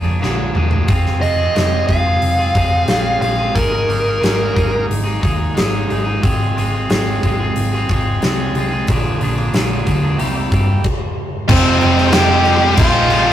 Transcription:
Already playing: F2 F3 A#3 D4 G#4
0.20 A#1 A#2 D3 F3 A#3 D4 G#4, snare
0.54 E1 F3 A#3 D4 G#4, mid tom
0.70 F3 A#3 D4 G#4, floor tom
0.87 F1 F3 C4 F4 G#4, kick, open hi-hat
1.06 snare
1.20 F1 F3 C4 F4 D#5, open hi-hat
1.24 G#4
1.37 C4 F4 G#4
1.53 F1 F3 C4 F4 G#4, open hi-hat
1.57 snare
1.87 F1 F3 C4 F4 G#4 F5, kick, open hi-hat
2.04 C4 F4 G#4
2.21 F1, open hi-hat
2.38 C4 F4 G#4
2.54 F1 F3 C4 F4 G#4, kick, open hi-hat
2.88 A#1 F3 C4 F4 G#4, snare, open hi-hat
3.21 A#1 F3 C4 F4 F5, open hi-hat
3.25 G#4
3.38 C4 F4 G#4
3.55 G#1 G#3 A#3 D#4 G#4 A#4, kick, open hi-hat
3.88 G#1 G#3 A#3 D#4 G#4, open hi-hat
4.04 A#3 D#4 G#4
4.20 G#1 G#3 A#3 D#4 G#4, snare, open hi-hat
4.53 G#1 G#3 A#3 D#4 G#4, kick, open hi-hat
4.71 A#3 D#4 G#4
4.90 G#1, open hi-hat
5.04 A#3 D#4 G#4
5.20 D#2 G#3 A#3 D#4, kick, open hi-hat
5.24 G#4
5.54 G#1 G#3 A#3 D#4 G#4, snare, open hi-hat
5.88 G#1 G#3 A#3 D#4 G#4, open hi-hat
6.04 A#3 D#4 G#4
6.22 G#1 G#3 C4 F4 G#4, kick, open hi-hat
6.55 G#1 G#3 C4 F4 G#4, open hi-hat
6.72 F4 G#4
6.76 C4
6.89 G#1 G#3 C4 F4 G#4, snare, open hi-hat
7.23 G#1 G#3 C4 F4 G#4, kick, open hi-hat
7.39 C4 F4 G#4
7.56 G#1, open hi-hat
7.73 C4 F4 G#4
7.89 G#1 G#3 C4 F4 G#4, kick, open hi-hat
8.21 C2 G#3 C4 F4 G#4, snare, open hi-hat
8.54 C2 G#3 C4 F4, open hi-hat
8.59 G#4
8.71 F4 G#4
8.76 C4
8.87 A#1 A#2 D3 F3 A#3, kick, open hi-hat
8.91 D4 G#4
9.20 A#1 F3 A#3 D4 G#4, open hi-hat
9.36 F3 A#3 D4 G#4
9.53 A#1 A#2 D3 F3 A#3 D4 G#4, snare, open hi-hat
9.85 D2 F3 A#3 D4 G#4, kick, open hi-hat
10.02 F3 A#3 D4 G#4
10.17 C2 C3 G3 A#3 E4 G4, open hi-hat
10.35 A#3 E4 G4
10.51 G2 G3 A#3 E4 G4, kick, open hi-hat
10.84 kick, crash
11.48 F1 F2 C3 F3 G#3 C4 C5, kick, crash
11.81 F1 C3 F3 G#3 C4, crash
11.97 F3 G#3 C4, snare
12.12 F1 F2 C3 F3 G#3 C4 G4 G5, snare, crash
12.30 F3 G#3 C4
12.44 C3 F3 G#3 C4, muted distorted electric guitar stroke, crash
12.61 F3 G#3 C4
12.77 A#1 F4 F5, kick, crash
12.92 F3 G#3 C4
13.10 C3 F3 G#3 C4, crash
13.27 F3 G#3 C4

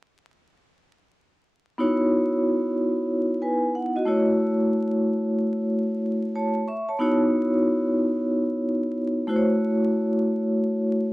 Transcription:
1.78 B3 D#4 E4 F#4 C#5
3.42 B4 G#5
3.75 F#5
3.96 F#4 D#5
4.05 A3 E4 F#4 C#5
6.35 C#5 A5
6.68 E5 C#6
6.89 C#5 A5
6.99 B3 D#4 E4 F#4 C#5
9.27 A3 E4 F#4 C5
9.36 C#5

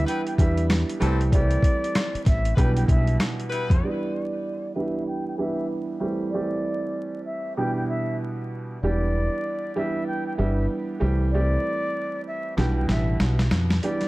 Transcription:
Already playing: E3 G3 B3 D4 G4
0.07 G3 B3 E4 B4 G5, closed hi-hat
0.27 G5, closed hi-hat
0.38 E2 E3 G3 B3 D4 G4 E5, kick, closed hi-hat
0.57 closed hi-hat
0.70 cross-stick, snare, closed hi-hat
0.90 closed hi-hat
1.00 C2 E3 G3 A3 C4 G4 A4, closed hi-hat
1.21 closed hi-hat
1.32 E3 G3 A3 C4 G4 D5, kick, closed hi-hat
1.51 closed hi-hat
1.63 kick, closed hi-hat
1.84 closed hi-hat
1.95 cross-stick, snare, closed hi-hat
2.15 muted fingered electric bass stroke, closed hi-hat
2.25 A1 E5, kick, snare, closed hi-hat
2.45 closed hi-hat
2.55 B1 B2 E3 G3 B3 D4 E4 G4 B4 G5, kick, closed hi-hat
2.77 G5, closed hi-hat
2.88 B1 E5, kick, closed hi-hat
3.07 closed hi-hat
3.20 cross-stick, snare, closed hi-hat
3.40 closed hi-hat
3.50 G3 B3 E4 B4, closed hi-hat
3.70 F2, kick, closed hi-hat
3.83 E3 G3 B3 D4 G4 D5
4.75 E3 G3 B3 D4 G4 E5
5.07 G5
5.28 G5
5.38 E3 G3 B3 D4 G4 E5
6.00 E3 G3 A3 C4 G4
6.31 E3 G3 A3 D5
6.35 C4 G4
7.25 E5
7.57 B2 E3 G3 B3 D4 G4 G5
7.76 G5
7.88 E5
8.83 E1 E3 G3 B3 D4 G4 D5
9.76 E3 G3 B3 D4 G4 E5
10.07 G5
10.27 G5
10.37 G1 E3 G3 B3 D4 G4 E5
11.00 C2 E3 G3 A3 C4 G4
11.32 E3 G3 A3 C4 G4 D5
12.28 E5
12.57 B1 B2 E3 G3 B3 D4 G4 G5, snare
12.77 G5
12.89 A1 E5, snare
13.20 B1, snare
13.39 snare
13.51 F2, snare
13.71 snare
13.83 E3 G3 B3 D4 G4 D5, closed hi-hat
14.01 snare, closed hi-hat

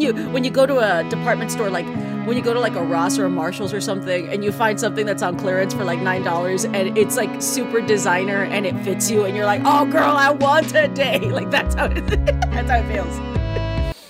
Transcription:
Already playing: E3 A3 B3 G#4 E5
0.26 E3 B3
0.69 B3
1.11 E3
1.94 C#3 G#3 C#4 E4 D#5
2.37 C#3 B3
2.79 C#3 C#4
3.64 C#3
4.47 C#3
5.32 C#3 B3 A4 C#5
5.75 C#3
6.16 C#3
6.60 A3
7.01 C#3 B3
7.45 B3
7.86 C#3
8.70 B2 G#3 G#4 E5
9.12 B2 B3
9.55 B2 C#4
10.39 B2 C#4 B4 D#5, snare
10.62 snare
10.83 F#3
11.03 high tom
11.24 D#4, mid tom
11.66 floor tom
11.87 floor tom
12.08 C#2 C#3 C#5, kick, floor tom
12.51 G#3 B3
12.71 floor tom
12.94 C#3, cross-stick
13.35 G#1 E4, kick
13.77 C#2 G#3, kick, floor tom

